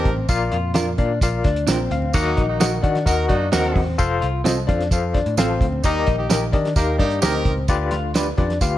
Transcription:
Already playing: clean electric guitar C4, horn section D#4 G4 A#4
0.05 picked electric bass A1, kick, closed hi-hat, muted conga, low conga
0.17 low conga
0.29 picked electric bass A#1, tine electric piano A#2 F4 A#4 D5 F5, kick, closed hi-hat, tambourine
0.51 picked electric bass F2, clean electric guitar F4, closed hi-hat, muted conga
0.74 picked electric bass F2, clean electric guitar D4 F4 A#4, tine electric piano F4 A#4 D5 F5, snare, closed hi-hat, tambourine
0.98 picked electric bass A#2, clean electric guitar D4, tine electric piano F4 A#4 D5 F5, kick, closed hi-hat, muted conga, high conga, low conga
1.21 picked electric bass A#1, tine electric piano F4 A#4 D5 F5, kick, closed hi-hat, tambourine, muted conga
1.44 picked electric bass D2, clean electric guitar D4, kick, snare, closed hi-hat, muted conga, high conga
1.56 closed hi-hat
1.67 picked electric bass A#1, clean electric guitar C4 D4 F4 A#4, tine electric piano G5, snare, closed hi-hat, tambourine, muted conga, high conga
1.91 picked electric bass D2, tine electric piano F5, closed hi-hat, muted conga, low conga
2.02 low conga
2.13 picked electric bass D#2, tine electric piano D#3 F#4 A#4 D#5 F#5, horn section F#3 A#3 D#4, kick, closed hi-hat, tambourine
2.37 picked electric bass A#1, clean electric guitar D#4, kick, closed hi-hat
2.49 horn section A#3 D#4 F#4
2.60 picked electric bass A#1, clean electric guitar D#4 F#4 A#4, tine electric piano F#4 A#4 D#5 F#5, snare, closed hi-hat, tambourine
2.83 picked electric bass D#3, clean electric guitar D4, tine electric piano F#4 A#4 D#5 F#5, kick, closed hi-hat, high conga, low conga
2.95 snare, closed hi-hat
3.06 picked electric bass D#2, horn section D#4 F#4 A#4, tine electric piano F#4 A#4 D#5 F#5, kick, closed hi-hat, tambourine, muted conga
3.28 picked electric bass F#2, horn section A#3 D#4 F#4, clean electric guitar D4, kick, closed hi-hat, muted conga, high conga
3.52 picked electric bass D#2, clean electric guitar C4 D#4 F#4 A#4, horn section D#4 F#4 A#4, tine electric piano F#4 A#4 D#5 F#5, snare, closed hi-hat, tambourine, muted conga, high conga
3.75 picked electric bass E2, kick, open hi-hat, muted conga, low conga
3.87 low conga
3.98 picked electric bass F1, tine electric piano F4 A4 C5 F5, kick, closed hi-hat, tambourine, muted conga
4.21 picked electric bass C2, clean electric guitar F4, closed hi-hat, muted conga
4.44 picked electric bass C2, clean electric guitar C4 F4 A4, tine electric piano F4 A4 C5 D#5, snare, closed hi-hat, tambourine
4.67 picked electric bass F2, clean electric guitar D4, tine electric piano F4 A4 C5 F5, kick, closed hi-hat, muted conga, high conga, low conga
4.81 snare, closed hi-hat
4.91 picked electric bass F2, tine electric piano F4 A4 C5 F5, kick, closed hi-hat, tambourine, muted conga
5.14 clean electric guitar D4, kick, snare, closed hi-hat, muted conga, high conga
5.26 picked electric bass A2, closed hi-hat
5.37 picked electric bass A1, clean electric guitar C4 F4 A4, tine electric piano F4 A4 C5 F5, snare, closed hi-hat, tambourine, high conga
5.61 picked electric bass D2, kick, closed hi-hat, low conga
5.72 low conga
5.83 picked electric bass D#2, tine electric piano D#3 D#4 G4 A#4 D#5, horn section G3 A#3 D#4, kick, closed hi-hat, tambourine, muted conga
6.07 picked electric bass A#1, clean electric guitar D#4, kick, closed hi-hat, muted conga
6.18 horn section A#3 D#4 G4
6.30 picked electric bass A#1, clean electric guitar D#4 G4 A#4, tine electric piano D#4 G4 A#4 D#5, snare, closed hi-hat, tambourine
6.52 picked electric bass D#3, clean electric guitar D4, tine electric piano D#4 G4 A#4 D#5, kick, closed hi-hat, muted conga, high conga, low conga
6.65 snare, closed hi-hat
6.76 picked electric bass D#2, tine electric piano D#4 G4 A#4 F5, horn section D#4 G4 A#4, kick, closed hi-hat, tambourine, muted conga
6.98 picked electric bass G2, horn section A#3 D#4 G4, clean electric guitar D4, kick, snare, closed hi-hat, high conga
7.11 closed hi-hat
7.22 picked electric bass D2, clean electric guitar C4 D#4 G4 A#4, horn section D#4 G4 A#4, tine electric piano D#4 G4 A#4 D#5, snare, closed hi-hat, tambourine, muted conga, high conga
7.45 picked electric bass C#2, kick, closed hi-hat, muted conga, low conga
7.58 low conga
7.68 picked electric bass D2, tine electric piano D3 F4 G4 B4 D5, kick, closed hi-hat, tambourine, muted conga
7.91 picked electric bass D2, clean electric guitar F4, snare, closed hi-hat
8.14 clean electric guitar D4 F4 B4, tine electric piano F4 G4 B4 D5, snare, closed hi-hat, tambourine
8.38 picked electric bass F2, clean electric guitar D4, tine electric piano F4 G4 B4 D5, kick, closed hi-hat, muted conga, high conga, low conga
8.50 snare, closed hi-hat
8.61 picked electric bass D2, tine electric piano F4 G4 B4 F5, kick, closed hi-hat, tambourine, muted conga

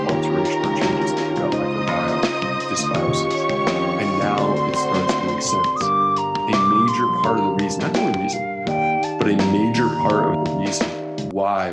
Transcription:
Already playing: tine electric piano G#3 D#4 G4 A#4 C5, string section G4
0.07 fingered electric bass D#2, tine electric piano D#3 D#4 F4 G4 C#5, string section D#3 C#4 F4, violin section A#4 A#5, kick, closed hi-hat
0.45 closed hi-hat
0.64 fingered electric bass C#2, kick, closed hi-hat
0.79 fingered electric bass C#2, tine electric piano D#3 D#4 F4 F#4 C#5, snare, closed hi-hat
0.87 tine electric piano G4
1.01 closed hi-hat
1.17 snare, closed hi-hat
1.36 fingered electric bass C2, closed hi-hat
1.51 fingered electric bass C#2, tine electric piano C#3 C#4 D#4 C5 D#5, string section C#3 D#4 C5, violin section D#5 D#6, kick, closed hi-hat
1.58 tine electric piano F4
1.88 fingered electric bass D#2, kick, closed hi-hat
2.08 closed hi-hat
2.23 muted fingered electric bass stroke, snare, closed hi-hat
2.42 fingered electric bass C2, kick, closed hi-hat
2.60 closed hi-hat
2.78 fingered electric bass D2, closed hi-hat
2.94 fingered electric bass D#2, tine electric piano D#3 C#4 F4 G4 D#5, string section D#3 C#4 F4 G4, violin section C#5 C#6, kick, closed hi-hat
3.14 closed hi-hat
3.30 closed hi-hat
3.49 fingered electric bass C#2, kick, closed hi-hat
3.65 fingered electric bass F2, tine electric piano D#3 C#4 F4 G4 D#5, snare, closed hi-hat
4.02 open hi-hat
4.22 fingered electric bass D#2, closed hi-hat
4.37 fingered electric bass D2, tine electric piano D3 C4 F#4 A4 D5, string section D3 A3 C4 F#4, violin section C5 C6, kick, closed hi-hat
4.56 closed hi-hat
4.74 muted fingered electric bass stroke, kick, closed hi-hat
4.93 fingered electric bass F#2, snare, closed hi-hat
5.09 fingered electric bass D2, snare, closed hi-hat
5.28 closed hi-hat
5.46 fingered electric bass F#1, flute C6, closed hi-hat
5.64 kick, closed hi-hat
5.76 tine electric piano G3, flute D#6
5.80 fingered electric bass G1, tine electric piano D4 G4 A#4 F5, flute D6, kick, closed hi-hat
6.17 flute A#5, closed hi-hat
6.35 kick
6.53 fingered electric bass C2, flute D6, snare, closed hi-hat
6.88 flute C6, closed hi-hat
7.08 fingered electric bass A#1
7.23 fingered electric bass G1, tine electric piano G3 D4 G4 A#4 F5, flute A#5, kick, closed hi-hat
7.59 flute A5, kick, closed hi-hat
7.80 fingered electric bass A#1, snare
7.94 flute G5, snare, closed hi-hat
8.14 kick
8.32 flute F5, closed hi-hat
8.66 fingered electric bass D#2, tine electric piano D#3 D#4 G4 D5 D#5, flute G5, kick, closed hi-hat
8.74 tine electric piano F5
9.03 flute A5, closed hi-hat
9.21 fingered electric bass F2, kick
9.34 flute A5
9.39 flute A#5, snare, closed hi-hat
9.75 fingered electric bass D#2, open hi-hat
10.10 tine electric piano D#3 D#4 G4 D5 E5, kick, closed hi-hat
10.18 tine electric piano F5
10.46 kick, closed hi-hat
10.65 snare
10.80 snare, closed hi-hat
11.18 fingered electric bass C#2, closed hi-hat

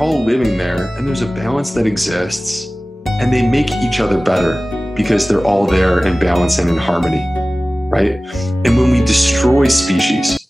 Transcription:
Already playing: upright bass B1, nylon-string guitar B2 F#3 B3 G#4, steel-string acoustic guitar E5
0.11 steel-string acoustic guitar D#5
0.42 upright bass A1, nylon-string guitar A2, steel-string acoustic guitar C#5
0.74 nylon-string guitar A4, steel-string acoustic guitar E5
1.07 nylon-string guitar F#3
1.74 upright bass A1, nylon-string guitar A3
2.08 nylon-string guitar A3 E4 A4
3.05 upright bass G#1, nylon-string guitar G#2, steel-string acoustic guitar F#5
3.40 nylon-string guitar F#4
3.71 nylon-string guitar G#3, steel-string acoustic guitar F#5
4.36 upright bass G#1, nylon-string guitar B3, steel-string acoustic guitar D#5
4.71 nylon-string guitar B3 D#4 F#4
5.04 steel-string acoustic guitar D#5
5.37 nylon-string guitar B2
5.68 upright bass C#2, nylon-string guitar C#3, steel-string acoustic guitar C#5
6.01 nylon-string guitar F#4, steel-string acoustic guitar E5
6.34 nylon-string guitar F#3, steel-string acoustic guitar D#5
6.68 steel-string acoustic guitar C#5
7.01 upright bass C#2, nylon-string guitar C#4, steel-string acoustic guitar F#5
7.35 nylon-string guitar C#4 F#4
8.32 nylon-string guitar F#2, upright bass F#2, string section C#3 A3 F#4, french horn C#4
8.67 upright bass C#2, nylon-string guitar C#4, steel-string acoustic guitar C#5
9.00 nylon-string guitar A4
9.32 nylon-string guitar C#4
9.64 nylon-string guitar C#3, steel-string acoustic guitar E5
9.96 nylon-string guitar A3, steel-string acoustic guitar F#5
10.29 upright bass C#2, nylon-string guitar C#4, steel-string acoustic guitar E5

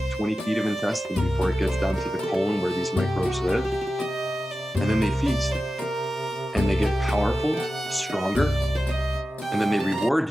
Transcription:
Already playing: violin C5, qanun C5, violin section C5
0.15 riq, darbuka ka
0.38 qanun D5, violin D5, riq, darbuka tek
0.65 riq, darbuka tek
0.79 darbuka ka
0.91 violin C5, riq, darbuka tek
1.05 darbuka ka
1.16 upright bass C2, duduk C3, qanun A#4, violin A#4, riq, darbuka dum
1.41 qanun A4, violin A4, riq, darbuka tek
1.62 qanun D5
1.67 violin C5, riq, darbuka tek
1.72 qanun C5
1.90 qanun A4, riq
1.95 violin A#4, qanun A#4
2.19 violin A4, riq, darbuka tek
2.23 qanun A4
2.28 violin G4
2.34 qanun A4, violin A4
2.46 darbuka ka
2.70 riq, darbuka ka
2.95 upright bass C2, qanun G4, riq, darbuka dum
2.99 violin G4
3.22 violin F#4, qanun F#4, riq, darbuka tek
3.47 violin G4, qanun G4, riq, darbuka tek
3.58 qanun G4
3.65 qanun G4
3.72 qanun G4, riq
3.81 qanun G4
3.87 qanun G4
3.99 violin D#5, qanun D#5, riq, darbuka tek
4.25 darbuka ka
4.50 violin D5, darbuka ka
4.74 upright bass C2, duduk C3, violin C5, qanun C5, riq, darbuka dum
5.02 violin A#4, riq, darbuka tek
5.27 violin D5, qanun D5, riq, darbuka tek
5.52 violin C5, qanun C5, riq
5.78 violin A#4, qanun A#4, riq, darbuka tek
6.06 darbuka ka
6.31 riq, darbuka ka
6.56 upright bass C2, violin A4, qanun A4, riq, darbuka dum
6.83 violin G4, qanun G4, riq, darbuka tek
7.08 qanun A4, violin A4, riq, darbuka tek
7.35 darbuka ka
7.53 qanun F#5 G5
7.60 violin F#5, riq, darbuka tek
7.85 riq, darbuka tek
7.99 darbuka ka
8.07 qanun D#5, violin F#5
8.11 violin D#5, riq, darbuka tek
8.25 darbuka ka
8.34 upright bass C2, duduk C3, qanun D5, riq, darbuka dum
8.39 violin D5
8.62 riq, darbuka tek
8.75 qanun C5, violin C5
8.87 qanun D#5, riq, darbuka tek
8.91 violin D#5
9.13 riq
9.38 qanun G5, violin G5, riq, darbuka tek
9.66 darbuka ka
9.80 violin A5, qanun A5
9.91 qanun A#5, violin A#5, riq, darbuka ka
9.98 qanun C6
10.02 qanun A#5

